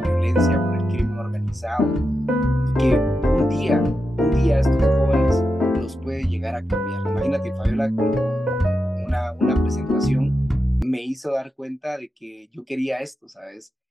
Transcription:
Already playing: grand piano F4 A4
0.03 upright bass F2, grand piano C5
0.36 grand piano F3 B3 D4 F4 G#4 B4 E5
0.52 upright bass G2
0.99 upright bass G#2
1.48 upright bass E2
1.79 grand piano E3 G3 A3 D4
1.96 upright bass D2
2.28 grand piano B3 B4
2.42 upright bass C2
2.75 grand piano C4 G4 A4 C5
2.90 upright bass A1, grand piano D4 G4 A4 D5
3.06 upright bass G1
3.22 upright bass E1, grand piano C4 G4 A4 C5
3.38 upright bass G1, grand piano A3 D4 F4 A4
3.69 grand piano F3 A3 A#3 D4
3.85 upright bass A#1
4.18 grand piano A#3 E4 G4 A#4
4.32 upright bass C2
4.65 grand piano C4 E4 G4 C5
4.79 upright bass C#2, grand piano C#4 G4 A#4 C#5
5.13 grand piano C4 E4 G4 C5
5.28 upright bass F2, grand piano A3 E4 F4 A4
5.60 grand piano A3 C4 E4 G4
5.75 upright bass E2
6.23 upright bass F2
6.70 upright bass G2, grand piano B4
7.05 grand piano A4
7.17 upright bass F#2, grand piano C#5
7.65 upright bass A2
7.98 grand piano A3 C#4 D#4 G#4
8.13 upright bass B2, grand piano C#5
8.47 grand piano B4
8.60 upright bass F#2
8.65 grand piano D#5
9.09 upright bass E2
9.41 grand piano G#3 B3 D#4 F#4
9.56 upright bass D#2
9.88 grand piano G#3 B3 D#4 F#4, muted upright bass stroke
10.03 upright bass C#2
10.50 upright bass B1

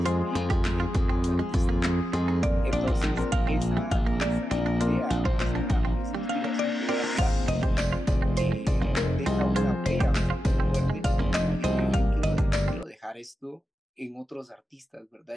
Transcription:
Already playing: slap bass F2, ambient pad F3 C4 G#4, qanun F4 G#4
0.05 grand piano G#3 C4 F4 G#4, qanun G#3, clean electric guitar F4, synth pluck C5, closed hi-hat
0.35 slap bass F2, qanun F4, muted clean electric guitar stroke, closed hi-hat
0.50 slap bass F2, grand piano G#3 C4 F4 G#4, clean electric guitar G4, qanun G#4, kick, closed hi-hat
0.65 snare, clap, closed hi-hat
0.80 clean electric guitar F4, qanun G#4
0.94 slap bass F2, qanun G#4, muted clean electric guitar stroke, kick, closed hi-hat
1.09 qanun G#3, clean electric guitar C4
1.24 closed hi-hat
1.39 clean electric guitar G#3, qanun G#3
1.54 slap bass F2, qanun F4, muted clean electric guitar stroke, kick, closed hi-hat
1.69 clean electric guitar A#3, qanun G#4
1.83 qanun G#4, muted clean electric guitar stroke, snare, clap, closed hi-hat
2.13 slap bass F2, grand piano G#3 C4 F4 G#4, clean electric guitar C4, qanun G#4, closed hi-hat
2.28 clean electric guitar D#4, qanun G#4
2.43 clean electric guitar A#3, qanun A#3, ambient pad A#3 D4, grand piano C4 D4 F4 A#4, synth pluck D5, kick, closed hi-hat
2.73 slap bass A#1, qanun D4, synth pluck D5, muted clean electric guitar stroke, closed hi-hat
2.87 slap bass A#1, grand piano C4 D4 F4 A#4, clean electric guitar F4, qanun A#4, kick, closed hi-hat
3.02 snare, clap, closed hi-hat
3.17 grand piano C4 D4 F4 A#4, clean electric guitar D4, qanun A#4
3.32 slap bass A#1, qanun A#4, synth pluck F5, muted clean electric guitar stroke, kick, closed hi-hat
3.47 qanun A#3, clean electric guitar C4
3.62 closed hi-hat
3.77 clean electric guitar G3, qanun A#3
3.91 slap bass A#1, qanun D4, synth pluck F5, muted clean electric guitar stroke, kick, closed hi-hat
4.06 clean electric guitar A#3, qanun A#4
4.21 qanun A#4, synth pluck D5, muted clean electric guitar stroke, snare, clap, closed hi-hat
4.51 slap bass A#1, clean electric guitar C4, qanun A#4, synth pluck D5, closed hi-hat
4.66 clean electric guitar D4, qanun A#4
4.80 qanun A#3, clean electric guitar A#3, grand piano C4 D4 F4 A#4, closed hi-hat
5.10 slap bass A#1, qanun D4, muted clean electric guitar stroke, closed hi-hat
5.25 slap bass A#1, grand piano C4 D4 F4 C5, clean electric guitar F4, qanun A#4, synth pluck C5, kick
5.40 synth pluck C5, snare, clap, closed hi-hat
5.55 clean electric guitar D4, qanun A#4
5.70 slap bass A#1, qanun A#4, muted clean electric guitar stroke, kick, closed hi-hat
5.85 qanun A#3, clean electric guitar C4
6.00 reverse cymbal
6.14 clean electric guitar G3, qanun A#3
6.29 qanun D4, synth pluck F5, muted clean electric guitar stroke
6.44 clean electric guitar A#3, qanun A#4
6.59 qanun A#4, synth pluck D5, muted clean electric guitar stroke
6.88 grand piano C4 D4 F4 A#4, clean electric guitar C4, qanun A#4, synth pluck D5
7.03 clean electric guitar D4, qanun A#4
7.18 ambient pad F3 C4 G#4, grand piano C4 F4 G#4 C5, clean electric guitar F4, synth pluck F5, kick, closed hi-hat, crash, tambourine, impact
7.48 slap bass F1, synth pluck D#5, muted clean electric guitar stroke, closed hi-hat
7.63 grand piano C4 F4 G#4 C5, clean electric guitar G4, kick, closed hi-hat
7.78 synth pluck D5, snare, clap, closed hi-hat, tambourine
7.93 clean electric guitar F4
8.07 slap bass F1, grand piano C4 F4 G#4 D5, muted clean electric guitar stroke, kick, closed hi-hat, tambourine
8.22 clean electric guitar C4
8.37 synth pluck C5, closed hi-hat, tambourine
8.52 clean electric guitar G#3
8.67 slap bass F1, grand piano C4 F4 G#4 D5, muted clean electric guitar stroke, kick, closed hi-hat, tambourine
8.82 slap bass F1, clean electric guitar A#3
8.96 synth pluck A#4, muted clean electric guitar stroke, snare, clap, closed hi-hat, tambourine
9.26 slap bass C2, grand piano C4 F4 G#4 D#5, clean electric guitar C4, closed hi-hat, tambourine
9.41 clean electric guitar D#4
9.56 grand piano C4 F4 G#4 C5, ambient pad D4, clean electric guitar F4, synth pluck G#4, closed hi-hat
9.86 slap bass F1, synth pluck C5, muted clean electric guitar stroke, closed hi-hat, tambourine
10.00 grand piano C4 F4 G#4 C5, clean electric guitar G4, kick, closed hi-hat
10.15 snare, clap, closed hi-hat, tambourine
10.30 clean electric guitar F4
10.45 slap bass F1, grand piano C4 F4 G#4 C5, muted clean electric guitar stroke, kick, closed hi-hat, tambourine
10.60 clean electric guitar C4
10.74 closed hi-hat, tambourine
10.90 clean electric guitar G#3
11.04 slap bass F1, grand piano C4 F4 G#4 D5, synth pluck F5, muted clean electric guitar stroke, kick, closed hi-hat, tambourine
11.19 slap bass F1, clean electric guitar A#3
11.34 synth pluck D#5, muted clean electric guitar stroke, snare, clap, closed hi-hat, tambourine
11.63 slap bass C2, grand piano C4 F4 G#4 C5, clean electric guitar C4, synth pluck D#5, closed hi-hat, tambourine
11.79 clean electric guitar D#4
11.93 clean electric guitar G3, ambient pad G3 A#4, grand piano A#3 D4 G4 A#4, synth pluck F5, kick, closed hi-hat, tambourine
12.23 slap bass G1, synth pluck D#5, muted clean electric guitar stroke, closed hi-hat, tambourine
12.38 grand piano A#3 D4 G4 A#4, clean electric guitar D4, kick, closed hi-hat
12.53 synth pluck D5, snare, clap, closed hi-hat, tambourine
12.68 clean electric guitar C4

